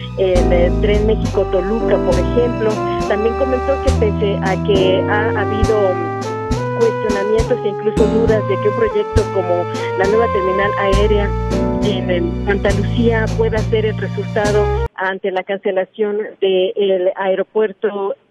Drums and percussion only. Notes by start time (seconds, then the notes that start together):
0.35 snare, hi-hat pedal
0.93 kick, snare
1.24 brush sweep, snare
2.11 snare, hi-hat pedal
2.69 snare
3.00 brush sweep, snare
3.87 snare, hi-hat pedal
4.45 snare
4.75 brush sweep, snare
5.63 snare, hi-hat pedal
6.21 snare
6.51 snare
6.81 snare
7.09 snare
7.38 snare, hi-hat pedal
7.97 kick, crash
8.28 brush sweep, snare
9.16 snare, hi-hat pedal
9.74 snare
10.03 brush sweep, snare
10.92 snare, hi-hat pedal
11.50 snare
11.82 brush sweep, snare
12.69 snare, hi-hat pedal
13.27 snare
13.57 brush sweep, snare
14.44 snare, hi-hat pedal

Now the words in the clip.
el eh, Tren México-Toluca, por ejemplo. También comentó que pese a que ha habido cuestionamientos e incluso dudas de que un proyecto como la nueva terminal aérea en Santa Lucía pueda ser el resultado ante la cancelación del aeropuerto